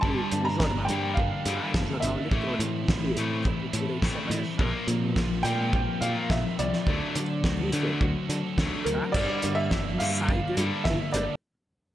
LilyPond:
<<
  \new Staff \with { instrumentName = "Upright piano" } { \time 4/4 \key g \dorian \tempo 4 = 106 a''8. bes''8. g''8 f''4. e''8~ | e''8 r2. r8 | r4. g''4 f''8 e''8 d''8~ | d''4. r2 bes'8 |
d''8. e''8. f''4. e''8 d''8 | }
  \new Staff \with { instrumentName = "Distorted electric guitar" } { \time 4/4 \key g \dorian g8 bes8 d'8 bes8 d'8 a'8 bes8 d'8 | a8 c'8 e'8 c'8 e'8 a'8 c'8 e'8 | bes8 c'8 f'8 c'8 f'8 bes'8 c'8 f'8 | d8 d'8 fis'8 d'8 fis'8 a'8 d'8 fis'8 |
g8 bes8 d'8 bes8 d'8 a'8 bes8 d'8 | }
  \new Staff \with { instrumentName = "Overdriven electric guitar" } { \clef bass \time 4/4 \key g \dorian <g, d g>8 <g, d>8 <g, d>8 <g, d g>8 <g, d>8 <g, d g>8 <g, d>8 <g, d>8 | <a, e a>8 <a, e>8 <a, e>8 <a, e a>8 <a, e>8 <a, e>8 <a, e a>8 <a, e>8 | <bes, f bes>8 <bes, f>8 <bes, f>8 <bes, f bes>8 <bes, f>8 <bes, f bes>8 <bes, f>8 <bes, f>8 | <d fis a>8 <d fis>8 <d fis>8 <d fis a>8 <d fis>8 <d fis>8 <d fis a>8 <d fis>8 |
<g, d g>8 <g, d>8 <g, d>8 <g, d g>8 <g, d>8 <g, d g>8 <g, d>8 <g, d>8 | }
  \new Staff \with { instrumentName = "Picked electric bass" } { \clef bass \time 4/4 \key g \dorian g,,16 r16 g,8 g,,8 g,8 g,,16 r16 g,16 r16 g,,16 r16 g,,16 r16 | a,,16 r16 a,8 a,,8 a,8 a,,16 r16 a,16 r16 a,,16 r16 a,16 r16 | bes,,16 r16 bes,8 bes,,8 bes,8 bes,,16 r16 bes,16 r16 bes,,16 r16 c,16 r16 | d,16 r16 d8 d,8 d8 d,16 r16 d16 r16 d,16 r16 d,16 r16 |
g,,16 r16 g,8 g,,8 g,8 g,,16 r16 g,16 r16 g,,16 r16 g,,16 r16 | }
  \new DrumStaff \with { instrumentName = "Drums" } \drummode { \time 4/4 bd8 hh8 <bd sn>8 hh8 bd8 hh8 <bd sn>8 hh8 | bd8 hh8 <bd sn>8 hh8 bd8 hh8 <bd sn>8 hh8 | bd8 hh8 <bd sn>8 hh8 bd8 hh8 <bd sn>8 hh16 sn16 | bd8 hh8 <bd sn>8 hh8 bd8 hh8 <bd sn>8 hh8 |
<cymc bd>8 hh8 <bd sn>8 hh8 bd8 hh8 <bd sn>8 hh8 | }
>>